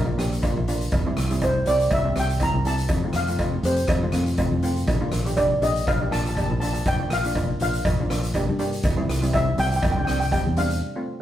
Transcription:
Already playing: fingered electric bass A#1, steel pan A#4
0.05 steel pan A#3 D4 F4
0.18 fingered electric bass A#1, steel pan A#3 D4 G4, cross-stick, closed hi-hat
0.32 closed hi-hat
0.43 steel pan A#3 D4 F4, kick, closed hi-hat, cowbell
0.57 fingered electric bass A#1
0.68 steel pan A#3 D4 F4, closed hi-hat
0.81 closed hi-hat
0.91 fingered electric bass C2, kick, closed hi-hat, cowbell
1.06 steel pan G3 C4 E4
1.17 fingered electric bass C2, cross-stick, closed hi-hat
1.31 steel pan G3 C4 E4, closed hi-hat
1.41 steel pan G3 C4 E4 C5, kick, closed hi-hat, cowbell
1.66 fingered electric bass C2, steel pan G3 C4 G4 D5, closed hi-hat
1.79 closed hi-hat
1.91 fingered electric bass C2, steel pan E5, kick, closed hi-hat, cowbell
2.05 steel pan G3 C4 G4
2.16 fingered electric bass C2, steel pan G3 C4 G4 G5, cross-stick, closed hi-hat
2.29 closed hi-hat
2.40 steel pan G3 C4 E4 A#5, kick, closed hi-hat, cowbell
2.54 fingered electric bass C2
2.65 steel pan G3 C4 E4 A5, closed hi-hat
2.78 closed hi-hat
2.88 fingered electric bass F2, kick, closed hi-hat, cowbell
3.03 steel pan A3 C4 F4
3.13 fingered electric bass F2, steel pan F5, cross-stick, closed hi-hat
3.27 steel pan A3 C4 F4, closed hi-hat
3.38 steel pan A3 C4 F4, kick, closed hi-hat, cowbell
3.63 fingered electric bass F2, steel pan A3 C4 G4 C5, closed hi-hat
3.76 closed hi-hat
3.88 fingered electric bass F2, kick, cross-stick, closed hi-hat, cowbell
4.03 steel pan A3 C4 F4
4.12 fingered electric bass F2, steel pan A3 C4 F4, cross-stick, closed hi-hat
4.26 closed hi-hat
4.37 steel pan A3 C4 F4 C5, kick, closed hi-hat, cowbell
4.51 fingered electric bass F2
4.62 steel pan A3 C4 F4 G5, closed hi-hat
4.76 closed hi-hat
4.87 fingered electric bass A#1, kick, closed hi-hat, cowbell
5.01 steel pan A#3 D4 F4
5.12 fingered electric bass A#1, cross-stick, closed hi-hat
5.25 steel pan A#3 D4 G4, closed hi-hat
5.37 steel pan A#3 D4 G4 D5, kick, closed hi-hat, cowbell
5.61 fingered electric bass A#1, steel pan A#3 D4 G4 D#5, closed hi-hat
5.76 closed hi-hat
5.87 fingered electric bass A#1, steel pan F5, kick, closed hi-hat, cowbell
6.00 steel pan A#3 D4 G4
6.11 fingered electric bass A#1, steel pan A#3 D4 F4 A5, cross-stick, closed hi-hat
6.20 steel pan A5
6.26 steel pan A5, closed hi-hat
6.35 steel pan A#3 D4 G4 A5, kick, closed hi-hat, cowbell
6.44 steel pan A5
6.50 fingered electric bass A#1, steel pan A5
6.60 steel pan A#3 D4 F4 A5, closed hi-hat
6.65 steel pan A5
6.73 steel pan A5, closed hi-hat
6.85 fingered electric bass A#1, steel pan G5, kick, closed hi-hat, cowbell
6.99 steel pan A#3 D4 F4
7.10 fingered electric bass A#1, steel pan F5, cross-stick, closed hi-hat
7.24 steel pan A#3 D4 F4, closed hi-hat
7.35 steel pan A#3 D4 F4, kick, closed hi-hat, cowbell
7.60 fingered electric bass A#1, steel pan A#3 D4 F4 F5, closed hi-hat
7.73 closed hi-hat
7.85 fingered electric bass A#1, kick, closed hi-hat, cowbell
7.99 steel pan A#3 D4 F4
8.10 fingered electric bass A#1, steel pan A#3 D4 F4, cross-stick, closed hi-hat
8.23 closed hi-hat
8.34 steel pan A#3 D4 G4, kick, closed hi-hat, cowbell
8.49 fingered electric bass G2
8.59 steel pan A#3 D4 G4, closed hi-hat
8.72 closed hi-hat
8.83 fingered electric bass C2, kick, closed hi-hat, cowbell
8.97 steel pan G3 C4 E4
9.09 fingered electric bass C2, cross-stick, closed hi-hat
9.22 steel pan G3 C4 E4, closed hi-hat
9.33 steel pan G3 C4 E4 E5, kick, closed hi-hat, cowbell
9.58 fingered electric bass C2, steel pan G3 C4 E4 G5, closed hi-hat
9.67 steel pan G5
9.71 closed hi-hat
9.76 steel pan G5
9.83 fingered electric bass C2, steel pan G5, kick, closed hi-hat, cowbell
9.92 steel pan G5
9.96 steel pan G3 C4 D4 G5
10.05 fingered electric bass C2, steel pan G3 C4 D4 G5, cross-stick, closed hi-hat
10.11 steel pan G5
10.20 steel pan G5, closed hi-hat
10.31 steel pan G3 C4 G4 G5, kick, closed hi-hat, cowbell
10.46 fingered electric bass E2
10.57 steel pan G3 C4 D4 F5, closed hi-hat
10.70 closed hi-hat
10.96 steel pan A3 C4 F4

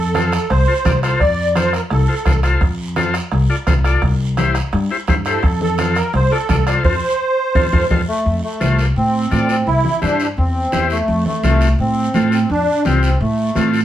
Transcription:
Already playing: upright bass F2, accordion A4
0.14 transistor combo organ F4 A4 C5, bombo rim, high conga, short guiro
0.32 bombo rim, short guiro
0.50 upright bass C2, accordion C5, bombo rim, long guiro
0.68 transistor combo organ F4 A4 C5
0.85 upright bass C2, transistor combo organ F4 A4 D5, bombo low, bombo rim, high conga, short guiro
1.03 transistor combo organ F4 A4 C5, accordion C5, bombo rim, short guiro
1.20 upright bass F2, accordion D5, bombo low, bombo rim, long guiro
1.55 transistor combo organ F4 A4 C5, accordion C5, bombo rim, high conga, short guiro
1.73 accordion A#4, bombo rim, short guiro
1.90 upright bass C2, accordion A4, bombo rim, long guiro
2.08 transistor combo organ F4 A4 C5
2.25 upright bass C2, transistor combo organ F4 A4 C5, bombo low, bombo rim, high conga, short guiro
2.43 transistor combo organ F4 A4 C5, bombo rim, short guiro
2.61 upright bass F2, bombo low, bombo rim, long guiro
2.96 transistor combo organ F4 A4 C5, bombo rim, high conga, short guiro
3.14 bombo rim, short guiro
3.31 upright bass C2, bombo rim, long guiro
3.50 transistor combo organ F4 A4 D5
3.67 upright bass C2, transistor combo organ F4 A4 C5, bombo low, bombo rim, high conga, short guiro
3.84 transistor combo organ F4 A4 D5, bombo rim, short guiro
4.02 upright bass C2, bombo low, bombo rim, long guiro
4.37 transistor combo organ E4 G4 C5, bombo rim, high conga, short guiro
4.55 bombo rim, short guiro
4.72 upright bass G2, bombo rim, long guiro
4.91 transistor combo organ E4 G4 C5
5.08 upright bass G2, transistor combo organ E4 G4 C5, bombo low, bombo rim, high conga, short guiro
5.25 transistor combo organ E4 G4 C5, accordion A4, bombo rim, short guiro
5.43 upright bass F2, bombo low, bombo rim, long guiro
5.61 accordion A4, high conga
5.78 transistor combo organ F4 A4 C5, bombo rim, high conga, short guiro
5.95 accordion A#4, bombo rim, short guiro
6.13 upright bass C2, accordion C5, bombo rim, long guiro
6.32 transistor combo organ F4 A4 D5, accordion A4
6.49 upright bass C2, transistor combo organ F4 A4 D5, bombo low, bombo rim, high conga, short guiro
6.67 transistor combo organ F4 A4 C5, accordion D5, bombo rim, short guiro
6.84 upright bass F2, transistor combo organ F4 A4 C5, accordion C5, bombo low, high conga, long guiro
7.55 upright bass F2, transistor combo organ F4 A4 C5, bombo low, high conga, long guiro
7.73 upright bass F2, transistor combo organ F4 A4 C5, bombo low, high conga, long guiro
7.90 upright bass F2, transistor combo organ F4 A4 C5, bombo low, high conga, long guiro
8.08 accordion A3
8.26 upright bass F2, long guiro
8.43 accordion A3
8.60 upright bass C2, transistor combo organ F4 A4 C5, high conga, short guiro
8.79 accordion A#3, short guiro
8.96 upright bass A2, accordion C4, long guiro
9.31 upright bass A2, transistor combo organ F4 A4 D5, high conga, short guiro
9.49 accordion C4, short guiro
9.67 upright bass C2, accordion E4, long guiro
9.84 high conga
10.02 upright bass G2, accordion D4, transistor combo organ E4 G4 C5, high conga, short guiro
10.20 accordion D4, short guiro
10.37 upright bass E2, accordion C4, long guiro
10.72 upright bass E2, transistor combo organ E4 G4 C5, high conga, short guiro
10.90 accordion A3, short guiro
11.08 upright bass F2, long guiro
11.26 accordion A3, high conga
11.43 upright bass C2, transistor combo organ C4 F4 A4, high conga, short guiro
11.61 short guiro
11.79 upright bass A2, accordion C4, long guiro
12.14 upright bass A2, transistor combo organ C4 F4 A4, high conga, short guiro
12.32 accordion C4, short guiro
12.49 upright bass F2, accordion D4, long guiro
12.85 upright bass C2, transistor combo organ C4 F4 G4, accordion C4, high conga, short guiro
13.03 short guiro
13.20 upright bass A2, accordion A3, long guiro
13.55 upright bass A2, transistor combo organ C4 F4 A4, high conga, short guiro
13.74 short guiro

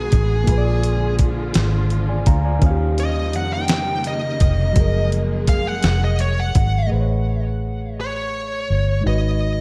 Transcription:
Already playing: string section D#3 G#3 B3 F#4, reed electric piano G#3 F#4 G#4 B4, lead electric guitar G#4
0.12 fingered electric bass A1, kick, closed hi-hat
0.44 reed electric piano A#3 F4, kick, closed hi-hat
0.48 fingered electric bass A#1, string section D3 F3 F4, reed electric piano G#4 B4
0.58 reed electric piano D5
0.83 closed hi-hat
1.19 kick, closed hi-hat
1.54 fingered electric bass G#1, snare, closed hi-hat
1.90 closed hi-hat
2.09 reed electric piano D5 G#5
2.26 fingered electric bass D2, reed electric piano F5 A#5, kick, closed hi-hat
2.45 reed electric piano D5 G#5
2.59 fingered electric bass D#2, string section C#3 G3 A#3 D#4, reed electric piano D#3 C#4, kick, closed hi-hat
2.64 reed electric piano F4 F5
2.70 reed electric piano G4
2.98 lead electric guitar D#5, closed hi-hat
3.33 fingered electric bass F2, lead electric guitar F#5, closed hi-hat
3.53 lead electric guitar G5
3.68 snare, closed hi-hat
4.04 lead electric guitar D#5, closed hi-hat
4.40 fingered electric bass F1, kick, closed hi-hat
4.73 fingered electric bass F#1, reed electric piano F3 F#3, string section G#3 G#4, kick, closed hi-hat
4.78 reed electric piano G#4 A#4
5.12 closed hi-hat
5.47 lead electric guitar F5, kick, closed hi-hat
5.67 lead electric guitar F#5
5.83 fingered electric bass F1, lead electric guitar F#5, snare, closed hi-hat
6.04 lead electric guitar D#5
6.19 lead electric guitar C#5, closed hi-hat
6.40 lead electric guitar F#5
6.55 fingered electric bass G#1, kick, closed hi-hat
6.87 reed electric piano A3 G#4
6.91 fingered electric bass A1, reed electric piano B4 C5
7.00 reed electric piano C#5
8.01 lead electric guitar C#5
8.70 fingered electric bass G1
9.01 reed electric piano G#3 D#4
9.06 fingered electric bass G#1, reed electric piano F#4 B4, lead electric guitar D#5

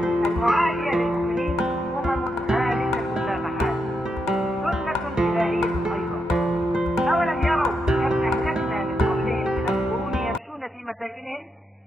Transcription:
Already playing: kora F3 C4 G4 A4
0.03 kora C5, calabash click
0.25 calabash click
0.36 calabash thump, calabash click
0.48 kora A4
0.81 calabash click
0.93 kora F3 D5
1.03 calabash click
1.14 calabash click
1.37 kora C5
1.48 calabash thump
1.59 kora C4, calabash click
2.04 kora F4, calabash thump, calabash click
2.15 calabash thump
2.27 calabash click
2.37 calabash click
2.48 kora C3 E4, calabash thump
2.71 kora G4
2.93 calabash click
3.16 kora E4
3.38 calabash click
3.60 kora C3 A4, calabash thump, calabash click
4.05 kora G4, calabash click
4.17 calabash thump, calabash click
4.28 kora G3, calabash click
4.72 kora C4, calabash thump, calabash click
4.95 calabash click
5.17 kora F3 A4, calabash thump
5.40 kora C5
5.63 calabash click
5.74 calabash thump
5.85 kora A4
6.08 calabash click
6.30 kora F3 D5, calabash thump, calabash click
6.75 kora C5, calabash click
6.86 calabash thump, calabash click
6.97 kora C4, calabash click
7.42 kora F4, calabash thump, calabash click
7.65 calabash click
7.87 kora C3 E4, calabash thump
8.11 kora G4
8.32 calabash click
8.44 calabash thump
8.56 kora E4
8.78 calabash click
9.00 kora C3 A4, calabash thump, calabash click
9.45 kora G4, calabash click
9.57 calabash thump, calabash click
9.68 kora G3, calabash click
10.13 kora C4, calabash thump, calabash click

